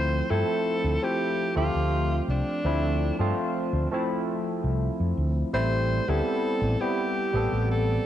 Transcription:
Already playing: D2 F3 A3 C4 E4 C5
0.30 G2 F3 A3 C4 E4 A4
0.84 D2
1.02 F3 A3 C4 E4 G4
1.55 D2 F3 A3 C4 F4 G4
1.75 D2
2.28 C2 D4
2.64 D2 F3 A3 C4 E4
3.19 G2 F3 A3 C4 F4
3.73 D2
3.91 F3 A3 C4 E4
4.64 C2
5.00 F2
5.17 D2
5.53 A1 G3 A3 C4 E4 C5
6.08 D2 G3 B3 C4 E4 A4
6.62 A1
6.80 G3 B3 C4 E4 G4
7.33 A1 G3 B3 C4 A4
7.53 A1
7.71 A4

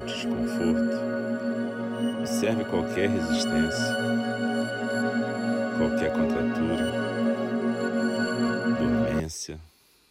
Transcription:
Already playing: A#3 F#4 G#4 C#5 D#5 F#6
0.99 F#5
5.42 A#3
5.69 F#4

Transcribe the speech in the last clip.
desconforto, observe qualquer resistência, qualquer contratura, dormência